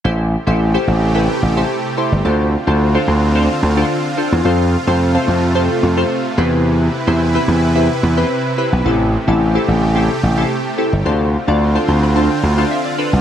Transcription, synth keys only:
\new Staff \with { instrumentName = "Synth keys" } { \time 4/4 \key a \minor \tempo 4 = 109 << { r1 | r1 | r1 | r1 |
r1 | r4. c'''16 b''16 a''16 g''8 f''16 e''16 d''8. | } \\ { <e' g' a' c''>8 r16 <e' g' a' c''>16 r16 <e' g' a' c''>8 r16 <e' g' a' b'>8 r16 <e' g' a' c''>8 r16 <e' g' a' c''>16 r16 | <d' f' a' c''>8 r16 <d' f' a' c''>16 r16 <d' f' a' c''>8 r16 <d' f' a' c''>8 r16 <d' f' a' c''>8 r16 <d' f' a' c''>16 r16 | <c' f' a' c''>8 r16 <c' f' a' c''>16 r16 <c' f' a' c''>8 r16 <c' f' a' c''>8 r16 <c' f' a' c''>8 r16 <c' e' g' b'>8~ | <c' e' g' b'>8 r16 <c' e' g' c''>16 r16 <c' e' g' b'>8 r16 <c' e' g' b'>8 r16 <c' e' g' b'>8 r16 <c' e' g' b'>16 r16 |
<c' e' g' a'>8 r16 <c' e' g' a'>16 r16 <c' e' g' a'>8 r16 <c' e' g' a'>8 r16 <c' e' g' a'>8 r16 <c' e' g' a'>16 r16 | <d' f' a' c''>8 r16 <d' f' a' d''>16 r16 <d' f' a' c''>8 r16 <d' f' a' c''>8 r16 <d' f' a' c''>8 r16 <d' f' a' b'>16 r16 | } >> }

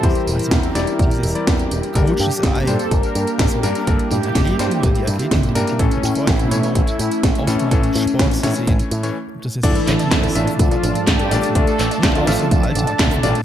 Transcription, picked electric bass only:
\new Staff \with { instrumentName = "Picked electric bass" } { \clef bass \time 4/4 \key d \minor \tempo 4 = 125 e,8 e,,8 e,8 e,,8 e,8 e,,8 e,8 e,,8 | g,,8 g,8 g,,8 g,8 g,,8 g,8 g,,8 g,8 | g,,8 g,8 g,,8 g,8 g,,8 g,8 g,,8 g,8 | a,,8 a,8 a,,8 a,8 a,,8 a,8 a,,8 a,8 |
a,,8 a,8 a,,8 a,8 a,,8 a,8 r4 | d,8 a,,8 d,8 a,,8 d,8 a,,8 d,8 a,,8 | d,8 a,,8 d,8 a,,8 d,8 a,,8 d,8 a,,8 | }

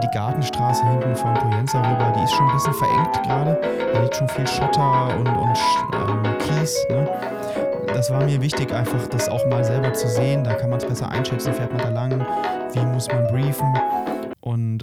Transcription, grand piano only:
\new Staff \with { instrumentName = "Grand piano" } { \time 4/4 \key e \major \tempo 4 = 184 r8. <a cis' dis' fis'>8. r8 <a c' e' fis'>16 r16 <a c' e' fis'>16 r16 <a c' e' fis'>8 r16 <a c' e' a'>16 | r4 r16 <b dis' e' gis'>16 r16 <b dis' e' gis'>16 r16 <b dis' e' b'>8 r16 <b dis' e' gis'>4 | r8. <b c' e' g'>8. r8 <a c' e' fis'>16 r16 <a c' e' fis'>16 r16 <a c' e' fis'>8 r16 <a c' e' fis'>16 | r4 r16 <gis b cis' fis'>16 r16 <gis b cis' fis'>16 r16 <gis b cis' fis'>8 r16 <gis b cis' gis'>4~ |
<gis b cis' gis'>16 r8 <gis b cis' e'>8. r8 <gis b cis' fis'>16 r16 <gis b cis' dis'>16 r16 <gis b cis' fis'>8 r16 <gis b cis' fis'>16 | r4 r16 <gis b cis' fis'>16 r16 <gis b cis' gis'>16 r16 <gis b cis' gis'>8 r16 <gis b cis' fis'>4 | r8. <gis b d' fis'>8. r8 <gis b d' fis'>16 r16 <gis b d' e'>16 r16 <gis b d' fis'>8 r16 <gis b d' fis'>16 | r4 r16 <gis b cis' e'>16 r16 <gis b cis' e'>16 r16 <gis b cis' e'>8 r16 <gis b cis' e'>4 |
r8. <a cis' dis' fis'>8. r8 <a c' e' fis'>16 r16 <a c' e' fis'>16 r16 <a c' e' fis'>8 r16 <a c' e' fis'>16 | r4 r16 <b dis' e' gis'>16 r16 <b dis' e' gis'>16 r16 <b dis' e' fis'>8 r16 <b dis' e' gis'>4 | r8. <b c' e' g'>8. r8 <a c' e' fis'>16 r16 <a c' e' fis'>16 r16 <a c' e' fis'>8 r8 | }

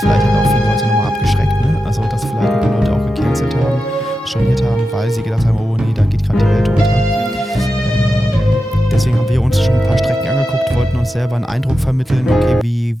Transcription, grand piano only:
\new Staff \with { instrumentName = "Grand piano" } { \time 4/4 \key aes \major \tempo 4 = 76 << { r2 r8 aes''8 f''8 ees''8 | r1 | r1 | r1 | } \\ { <g aes bes' ces'' c''>2. <aes g' bes' ees''>4 | <ees des' f' aes'>1 | <aes f' bes' ces'' c''>1 | <c' e' bes'>2.~ <c' e' bes'>8 <f c' ees' aes'>8 | } >> }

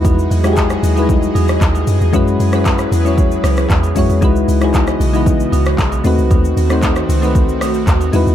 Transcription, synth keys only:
\new Staff \with { instrumentName = "Synth keys" } { \time 4/4 \key b \mixolydian \tempo 4 = 115 <gis dis' e' fis' b'>8 r16 <gis dis' e' fis' g' gis'>8. r16 <g gis dis' e' fis' b'>4. r8. | <gis cis' e' fis' b'>8 r16 <gis cis' e' fis' b'>8. r16 <gis cis' e' fis' cis''>4. r16 <gis cis' e' fis' cis''>8 | <gis dis' e' fis' b'>8 r16 <gis dis' e' fis' gis'>8. r16 <gis dis' e' fis' b'>4. r16 <a c' dis' fis' b'>8~ | <a c' dis' fis' b'>8 r16 <a c' dis' fis' c''>8. r16 <a c' dis' fis' b'>4. r16 <gis dis' e' fis' b'>8 | }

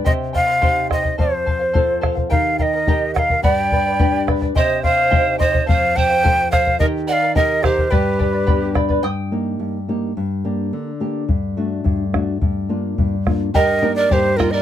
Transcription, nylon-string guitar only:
\new Staff \with { instrumentName = "Nylon-string guitar" } { \time 2/4 \key ees \lydian \tempo 4 = 107 c4 <ees' g' c''>4 | f,4 <c' f' a'>4 | ees4 <ees' g' bes'>4 | g,4 <d' g' b'>4 |
c4 <ees' g' c''>4 | f,4 <f' a' c''>4 | ees4 <ees' g' bes'>4 | g,4 <b d' g'>4 |
g,8 <bes ees' g'>8 g,8 <bes ees' g'>8 | g,8 <bes d' g'>8 d8 <bes d' g'>8 | g,8 <a d' fis'>8 g,8 <a d' fis'>8 | g,8 <bes d' f'>8 g,8 <bes d' f'>8 |
g,8 <bes ees' g'>8 g,8 <bes ees' g'>8 | }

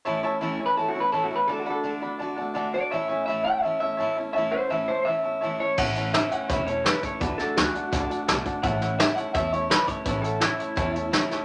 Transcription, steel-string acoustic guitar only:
\new Staff \with { instrumentName = "Steel-string acoustic guitar" } { \time 4/4 \key a \major \tempo 4 = 168 <a, e a cis' e'>8 <a cis' e'>8 <a, e a cis' e'>8 <a cis' e'>8 <e a cis' e'>8 <a cis' e'>8 <a, e a cis' e'>8 <a cis' e'>8 | <d a d' fis'>8 <a d' fis'>8 <d a d' fis'>8 <a d' fis'>8 <d a d' fis'>8 <a d' fis'>8 <d a d' fis'>8 <a d' fis'>8 | <a, e a cis' e'>8 <a cis' e'>8 <a, e a cis' e'>8 <a cis' e'>8 <e a cis' e'>8 <a cis' e'>8 <a, e a cis' e'>8 <a cis' e'>8 | <a, e a cis' e'>8 <a cis' e'>8 <a, e a cis' e'>8 <a cis' e'>8 <e a cis' e'>8 <a cis' e'>8 <a, e a cis' e'>8 <a cis' e'>8 |
<a, e a cis' e'>8 <a cis' e'>8 <e a cis' e'>8 <a cis' e'>8 <a, e a cis' e'>8 <a cis' e'>8 <e a cis' e'>8 <a cis' e'>8 | <d a d' fis'>8 <a d' fis'>8 <d a d' fis'>8 <a d' fis'>8 <d a d' fis'>8 <a d' fis'>8 <d a d' fis'>8 <a d' fis'>8 | <a, e a cis' e'>8 <a cis' e'>8 <e e'>8 <a cis' e'>8 <a, e a cis' e'>8 <a cis' e'>8 <e e'>8 <a cis' e'>8 | <a, e a cis' e'>8 <a cis' e'>8 <e a cis' e'>8 <a cis' e'>8 <a, e a cis' e'>8 <a cis' e'>8 <e a cis' e'>8 <a cis' e'>8 | }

